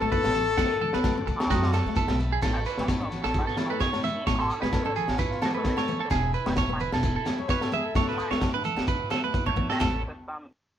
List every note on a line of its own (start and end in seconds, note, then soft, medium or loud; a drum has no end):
0.00 0.23 A1 medium
0.00 0.10 A3 medium
0.00 1.92 A4 loud
0.00 0.11 A4 medium
0.00 0.56 E5 medium
0.00 2.38 A5 medium
0.00 0.56 C#6 medium
0.00 high conga medium
0.12 0.30 B3 medium
0.12 0.34 B4 medium
0.12 kick loud
0.12 shekere medium
0.24 0.57 A1 medium
0.24 snare medium
0.24 high conga medium
0.24 low agogo medium
0.34 0.53 B3 medium
0.34 0.57 A4 medium
0.34 snare soft
0.34 low conga medium
0.34 shekere medium
0.57 0.91 D2 loud
0.57 0.76 A3 medium
0.57 0.80 F#5 medium
0.57 1.50 F#5 medium
0.57 1.51 D6 medium
0.57 kick loud
0.57 snare medium
0.57 low agogo medium
0.57 shekere medium
0.81 0.93 A4 medium
0.81 high conga medium
0.81 low conga medium
0.93 1.25 D2 medium
0.93 1.02 B3 medium
0.93 1.16 B4 medium
0.93 snare medium
1.04 1.14 A3 medium
1.04 kick loud
1.04 snare medium
1.04 high conga medium
1.04 low agogo medium
1.04 shekere medium
1.18 1.35 C#4 medium
1.27 1.49 D2 loud
1.27 muted clean electric guitar stroke medium
1.27 low conga medium
1.27 shekere medium
1.40 snare medium
1.40 low agogo medium
1.50 1.84 F#2 loud
1.50 1.68 C#4 medium
1.50 1.72 F#4 medium
1.50 1.96 F#5 medium
1.50 1.96 C#6 medium
1.50 kick loud
1.50 snare medium
1.50 high conga medium
1.50 shekere loud
1.63 snare medium
1.73 1.95 A4 medium
1.73 snare medium
1.73 low agogo medium
1.73 shekere medium
1.85 1.95 D#2 medium
1.85 1.94 A3 medium
1.85 snare soft
1.85 high conga medium
1.95 2.07 E2 loud
1.95 2.14 B3 medium
1.95 2.18 A4 medium
1.95 2.42 E5 medium
1.95 2.42 B5 medium
1.95 kick medium
1.95 shekere medium
2.08 2.40 B1 medium
2.08 snare medium
2.08 high conga medium
2.08 low agogo medium
2.19 2.37 B3 medium
2.19 snare soft
2.19 shekere medium
2.32 2.42 G#4 medium
2.42 2.64 A1 medium
2.42 2.61 A3 medium
2.42 2.64 A4 medium
2.42 6.08 C#5 medium
2.42 4.25 A5 medium
2.42 7.92 B5 medium
2.42 kick medium
2.42 snare medium
2.42 crash medium
2.42 low agogo medium
2.42 shekere loud
2.65 2.88 B4 medium
2.65 shekere medium
2.78 3.21 A1 medium
2.78 2.87 B3 medium
2.78 snare medium
2.78 high conga medium
2.88 2.99 A3 medium
2.88 3.03 E4 medium
2.88 muted clean electric guitar stroke medium
2.88 kick medium
2.88 snare medium
2.88 low agogo medium
2.88 shekere medium
3.01 3.19 C#4 medium
3.01 3.12 D4 medium
3.10 3.24 F#4 medium
3.10 snare soft
3.10 low conga medium
3.10 shekere medium
3.23 3.46 A1 medium
3.23 3.35 A4 medium
3.23 3.46 A4 medium
3.23 snare medium
3.23 low agogo medium
3.34 3.52 C#4 medium
3.34 3.48 G#4 medium
3.34 kick medium
3.34 shekere medium
3.47 3.59 B3 medium
3.47 3.69 A4 medium
3.47 snare soft
3.57 3.71 E4 medium
3.57 snare medium
3.57 high conga medium
3.57 low conga medium
3.57 low agogo medium
3.57 shekere medium
3.69 3.78 A3 medium
3.69 3.81 A4 medium
3.69 3.80 B4 medium
3.79 3.98 B3 medium
3.79 3.91 G#4 medium
3.79 4.02 C#5 medium
3.79 kick medium
3.79 snare medium
3.79 shekere loud
3.92 3.98 C#5 medium
3.92 snare medium
3.92 high conga medium
3.92 low agogo medium
4.03 4.21 B3 medium
4.03 4.26 E5 medium
4.03 high conga medium
4.03 low conga medium
4.03 shekere medium
4.26 4.49 A1 medium
4.26 4.45 A3 medium
4.26 4.39 C#5 medium
4.26 6.08 G#5 medium
4.26 kick medium
4.26 snare medium
4.26 low agogo medium
4.26 shekere loud
4.39 4.61 A4 medium
4.39 snare soft
4.50 shekere medium
4.62 5.06 A1 medium
4.62 4.71 B3 medium
4.62 4.74 G#4 medium
4.62 4.84 B4 medium
4.62 snare medium
4.62 high conga medium
4.72 4.82 A3 medium
4.72 5.10 A4 medium
4.72 kick medium
4.72 snare medium
4.72 low agogo medium
4.72 shekere medium
4.85 5.03 C#4 medium
4.85 4.96 A4 medium
4.96 5.18 G#4 medium
4.96 low conga medium
4.96 shekere medium
5.08 5.30 A1 medium
5.08 5.20 F#4 medium
5.08 snare medium
5.08 low agogo medium
5.18 5.36 C#4 medium
5.18 5.32 E4 medium
5.18 5.41 B4 medium
5.18 kick loud
5.18 shekere medium
5.31 5.44 F4 medium
5.31 snare soft
5.42 5.56 F#4 medium
5.42 5.54 A4 medium
5.42 snare medium
5.42 high conga medium
5.42 low conga medium
5.42 low agogo medium
5.42 shekere medium
5.54 5.62 A3 medium
5.54 6.11 A4 medium
5.54 5.76 B4 medium
5.64 5.83 B3 medium
5.64 kick medium
5.64 snare medium
5.64 shekere medium
5.77 6.00 C#5 medium
5.77 snare medium
5.77 high conga medium
5.77 low agogo medium
5.87 6.06 B3 medium
5.87 high conga medium
5.87 low conga medium
5.87 shekere medium
6.00 6.10 A4 medium
6.10 6.33 E1 loud
6.10 6.29 G#3 medium
6.10 6.33 G#4 medium
6.10 9.76 E5 medium
6.10 7.93 G#5 medium
6.10 kick medium
6.10 snare medium
6.10 low agogo medium
6.10 shekere medium
6.34 6.56 B4 medium
6.34 shekere medium
6.46 6.90 E1 medium
6.46 6.55 A3 medium
6.46 snare medium
6.46 high conga medium
6.56 6.67 G#3 medium
6.56 6.80 C#5 medium
6.56 kick loud
6.56 snare medium
6.56 low agogo medium
6.56 shekere loud
6.69 6.87 B3 medium
6.80 6.92 B4 medium
6.80 low conga medium
6.80 shekere medium
6.92 7.14 E1 medium
6.92 7.15 A4 medium
6.92 snare medium
6.92 low agogo medium
7.03 7.21 B3 medium
7.03 kick medium
7.03 shekere loud
7.16 7.38 A4 medium
7.26 snare medium
7.26 high conga medium
7.26 low conga medium
7.26 low agogo medium
7.26 shekere medium
7.38 7.47 G#3 medium
7.38 7.50 C#5 medium
7.49 7.67 B3 medium
7.49 7.64 B4 medium
7.49 7.72 C#5 medium
7.49 kick medium
7.49 snare medium
7.49 shekere medium
7.61 7.75 A4 medium
7.61 snare medium
7.61 low agogo medium
7.72 7.90 B3 medium
7.72 7.87 G#4 medium
7.72 7.95 E5 medium
7.72 high conga medium
7.72 low conga medium
7.72 shekere medium
7.85 8.54 A4 medium
7.95 8.17 D2 loud
7.95 8.14 A3 medium
7.95 8.08 C#5 loud
7.95 9.78 F#5 medium
7.95 9.78 D6 medium
7.95 kick medium
7.95 snare medium
7.95 low agogo medium
7.95 shekere loud
8.08 8.30 B4 medium
8.08 snare soft
8.18 shekere medium
8.31 8.74 D2 medium
8.31 8.39 B3 medium
8.31 8.53 C#5 medium
8.31 snare medium
8.31 high conga medium
8.41 8.52 A3 medium
8.41 kick medium
8.41 snare medium
8.41 low agogo medium
8.41 shekere medium
8.54 8.73 D4 medium
8.54 8.64 B4 medium
8.64 8.87 A4 medium
8.64 high conga medium
8.64 low conga medium
8.64 shekere medium
8.77 8.99 D2 medium
8.77 snare medium
8.77 low agogo medium
8.87 9.06 D4 medium
8.87 9.10 B4 medium
8.87 kick medium
8.87 shekere loud
9.10 9.23 A4 medium
9.10 snare medium
9.10 high conga medium
9.10 low conga medium
9.10 low agogo medium
9.10 shekere medium
9.24 9.32 A3 medium
9.24 9.46 B4 medium
9.34 9.52 B3 medium
9.34 kick medium
9.34 shekere loud
9.46 9.68 C#5 medium
9.46 kick medium
9.46 high conga medium
9.46 low agogo medium
9.56 9.74 B3 medium
9.56 kick medium
9.56 high conga medium
9.56 low conga medium
9.70 9.79 A4 medium
9.70 snare medium
9.79 10.02 A1 medium
9.79 9.94 A3 medium
9.79 10.01 A4 medium
9.79 10.02 A4 medium
9.79 10.02 B4 medium
9.79 10.02 C#5 medium
9.79 snare medium
9.79 floor tom medium
9.79 ride bell medium
9.79 high conga medium
9.79 low agogo loud
9.79 shekere medium